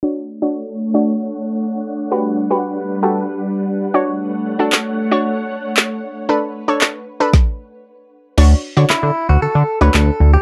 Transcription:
0.03 2.10 A3 medium
0.03 0.26 D4 medium
0.03 7.29 D4 medium
0.03 0.26 F#4 medium
0.03 2.10 C#5 medium
0.03 0.26 C#5 medium
0.03 3.90 F#5 medium
0.42 0.73 D4 medium
0.42 0.73 F#4 medium
0.42 0.73 C#5 medium
0.94 1.56 D4 medium
0.94 1.56 F#4 medium
0.94 1.56 C#5 medium
2.11 3.92 G3 medium
2.11 2.35 F#4 medium
2.11 2.35 G4 medium
2.11 3.92 B4 medium
2.11 2.35 B4 medium
2.51 2.82 F#4 medium
2.51 2.82 G4 medium
2.51 2.82 B4 medium
3.03 3.65 F#4 medium
3.03 3.65 G4 medium
3.03 3.65 A4 medium
3.94 7.30 A3 medium
3.94 4.46 D4 medium
3.94 4.46 F#4 medium
3.94 6.27 C#5 medium
3.94 4.47 C#5 loud
3.94 7.30 F#5 medium
4.59 4.90 D4 medium
4.59 4.90 F#4 medium
4.59 4.91 A4 medium
4.72 snare medium
4.72 clap loud
5.11 5.73 D4 medium
5.11 5.74 F#4 medium
5.11 5.74 C#5 medium
5.77 snare medium
5.77 clap loud
6.29 6.52 D4 medium
6.29 6.52 A4 medium
6.29 7.32 B4 medium
6.29 6.52 B4 medium
6.68 6.99 D4 medium
6.68 6.99 A4 medium
6.68 6.99 C#5 medium
6.81 snare medium
6.81 clap loud
7.20 7.33 D4 medium
7.20 7.33 A4 medium
7.20 7.34 B4 medium
7.33 kick loud
7.33 snare medium
8.38 8.54 D2 loud
8.38 8.61 D4 medium
8.38 8.61 F#4 medium
8.38 8.61 C#5 loud
8.38 crash medium
8.77 8.85 D3 medium
8.77 9.39 D4 medium
8.77 9.39 F#4 medium
8.77 9.39 C#5 medium
8.90 8.95 D3 soft
8.90 9.29 E4 medium
8.90 snare medium
8.90 clap loud
9.03 9.11 D3 medium
9.29 9.37 D2 loud
9.29 9.42 F#4 medium
9.42 9.47 D3 soft
9.42 9.81 A4 loud
9.55 9.63 D3 loud
9.81 9.89 D2 medium
9.81 10.20 D4 medium
9.81 10.20 F#4 medium
9.81 9.94 B4 loud
9.81 10.20 C#5 medium
9.94 10.11 D2 medium
9.94 10.33 A4 loud
9.94 snare medium
9.94 clap loud
10.20 10.37 D2 medium
10.34 10.41 G4 medium

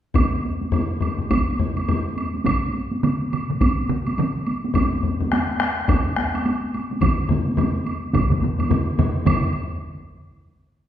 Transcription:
0.14 taiko medium
0.14 taiko low-mid medium
0.14 taiko high medium
0.14 high woodblock soft
0.45 taiko high soft
0.61 taiko high soft
0.72 taiko low-mid medium
0.72 taiko high medium
0.72 high woodblock soft
1.01 taiko low-mid medium
1.01 taiko high soft
1.01 high woodblock soft
1.18 taiko low-mid medium
1.31 taiko loud
1.31 taiko high medium
1.31 high woodblock soft
1.59 taiko low-mid medium
1.59 taiko high soft
1.77 taiko high medium
1.77 high woodblock soft
1.88 taiko low-mid medium
1.88 taiko high medium
1.88 high woodblock soft
2.17 taiko high medium
2.17 high woodblock soft
2.34 taiko high soft
2.45 taiko medium
2.45 taiko mid medium
2.45 taiko high medium
2.45 high woodblock medium
2.74 taiko high medium
2.91 taiko high soft
3.03 taiko mid medium
3.03 taiko high medium
3.03 high woodblock soft
3.32 taiko mid medium
3.32 taiko high soft
3.32 high woodblock soft
3.50 taiko mid medium
3.61 taiko medium
3.61 taiko high medium
3.61 high woodblock soft
3.90 taiko mid medium
3.90 taiko high medium
4.07 taiko high medium
4.07 high woodblock soft
4.18 taiko mid medium
4.18 taiko high medium
4.18 high woodblock soft
4.47 taiko high medium
4.47 high woodblock soft
4.64 taiko high medium
4.74 taiko medium
4.74 taiko low-mid medium
4.74 taiko high medium
4.74 high woodblock soft
5.03 taiko low-mid medium
5.03 taiko high medium
5.20 taiko low-mid medium
5.20 taiko high soft
5.32 taiko rim medium
5.32 taiko high medium
5.32 high woodblock soft
5.60 taiko rim medium
5.60 taiko high medium
5.60 high woodblock soft
5.88 taiko medium
5.88 taiko low-mid medium
5.88 taiko high medium
5.88 high woodblock soft
6.16 taiko rim medium
6.16 taiko high soft
6.34 taiko high medium
6.34 high woodblock soft
6.46 taiko high medium
6.46 high woodblock soft
6.74 taiko high medium
6.74 high woodblock soft
6.91 taiko high medium
7.01 taiko medium
7.01 taiko low-mid medium
7.01 taiko mid medium
7.01 taiko high medium
7.01 high woodblock medium
7.29 taiko low-mid medium
7.29 taiko mid medium
7.29 taiko high medium
7.48 taiko high soft
7.57 taiko low-mid medium
7.57 taiko mid medium
7.57 taiko high medium
7.57 high woodblock soft
7.86 taiko high soft
7.86 high woodblock soft
8.13 taiko medium
8.13 taiko low-mid medium
8.13 taiko mid medium
8.13 taiko high medium
8.13 high woodblock soft
8.30 taiko low-mid medium
8.30 taiko mid medium
8.41 taiko low-mid medium
8.41 taiko mid medium
8.41 taiko high soft
8.58 taiko low-mid medium
8.58 taiko mid medium
8.58 taiko high soft
8.58 high woodblock soft
8.69 taiko low-mid medium
8.69 taiko mid medium
8.69 taiko high medium
8.69 high woodblock soft
8.98 taiko low-mid medium
8.98 taiko mid medium
8.98 taiko high soft
8.98 high woodblock soft
9.25 taiko medium
9.25 taiko low-mid medium
9.25 taiko mid medium
9.25 taiko high medium
9.25 high woodblock medium

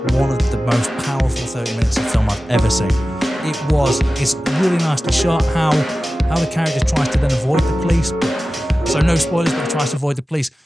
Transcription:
0.00 0.11 A#2 medium
0.00 0.10 A#3 medium
0.00 0.11 C#4 medium
0.00 0.11 G#4 medium
0.04 2.53 F3 medium
0.04 2.54 C4 medium
0.09 2.55 D#4 medium
0.09 0.18 G4 medium
0.09 kick loud
0.09 closed hi-hat medium
0.19 2.60 G#4 medium
0.40 kick medium
0.40 closed hi-hat medium
0.72 snare loud
0.72 clap medium
0.72 closed hi-hat loud
1.03 closed hi-hat medium
1.20 kick medium
1.36 closed hi-hat medium
1.66 closed hi-hat medium
1.82 kick medium
1.82 closed hi-hat medium
1.96 snare loud
1.96 clap medium
1.96 closed hi-hat medium
2.14 kick loud
2.29 closed hi-hat medium
2.54 3.79 F#3 medium
2.54 3.80 C#4 medium
2.59 3.82 E4 medium
2.59 3.83 A4 medium
2.59 kick loud
2.59 closed hi-hat medium
2.90 kick medium
2.90 closed hi-hat medium
3.22 snare loud
3.22 clap medium
3.22 closed hi-hat loud
3.54 closed hi-hat medium
3.70 kick medium
3.81 5.05 A#2 medium
3.81 5.06 A#3 medium
3.86 3.93 C4 medium
3.86 5.09 G#4 medium
3.86 closed hi-hat medium
3.93 5.11 C#4 medium
4.01 kick medium
4.01 snare soft
4.16 closed hi-hat medium
4.46 snare loud
4.46 clap loud
4.46 closed hi-hat medium
4.63 closed hi-hat medium
4.79 closed hi-hat medium
5.04 7.53 F3 medium
5.04 7.54 C4 medium
5.09 7.55 D#4 medium
5.09 5.18 G4 medium
5.09 kick loud
5.09 closed hi-hat medium
5.19 7.60 G#4 medium
5.40 5.69 C5 medium
5.40 kick medium
5.40 closed hi-hat medium
5.71 5.99 D#5 medium
5.71 snare loud
5.71 clap medium
5.71 closed hi-hat loud
5.89 closed hi-hat soft
6.02 6.30 F5 medium
6.02 closed hi-hat medium
6.20 kick medium
6.33 6.79 D#5 medium
6.33 closed hi-hat medium
6.66 closed hi-hat medium
6.82 7.55 C5 medium
6.82 kick medium
6.96 snare loud
6.96 clap loud
6.96 closed hi-hat loud
7.14 kick medium
7.29 closed hi-hat medium
7.54 8.79 F#3 medium
7.54 8.80 C#4 medium
7.59 8.82 E4 medium
7.59 8.83 A4 medium
7.59 kick loud
7.59 closed hi-hat medium
7.90 8.19 A4 medium
7.90 kick medium
7.90 closed hi-hat medium
8.22 8.50 C#5 medium
8.22 snare loud
8.22 clap medium
8.22 closed hi-hat loud
8.39 closed hi-hat soft
8.53 8.81 D#5 medium
8.53 closed hi-hat medium
8.70 kick medium
8.81 9.97 A#2 medium
8.81 9.97 A#3 medium
8.81 9.30 C#5 medium
8.86 8.93 C4 medium
8.86 9.97 G#4 medium
8.86 closed hi-hat medium
8.93 9.97 C#4 medium
9.01 kick medium
9.16 closed hi-hat medium
9.33 9.97 A#4 medium
9.46 snare loud
9.46 clap medium
9.46 closed hi-hat medium
9.79 closed hi-hat medium

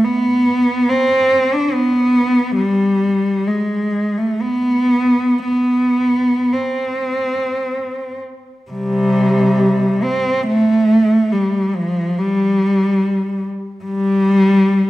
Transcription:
0.05 0.88 B3 medium
0.89 1.52 C4 medium
1.54 1.73 D4 medium
1.73 2.57 B3 medium
2.57 3.45 G3 medium
3.47 4.18 G#3 medium
4.18 4.43 A3 medium
4.42 5.43 B3 medium
5.44 6.49 B3 medium
6.53 8.18 C4 soft
8.72 10.01 C3 medium
8.72 10.01 G3 medium
10.03 10.47 C4 medium
10.47 11.30 A3 medium
11.32 11.74 G3 medium
11.75 12.18 F3 medium
12.19 13.44 G3 medium
13.85 14.90 G3 medium

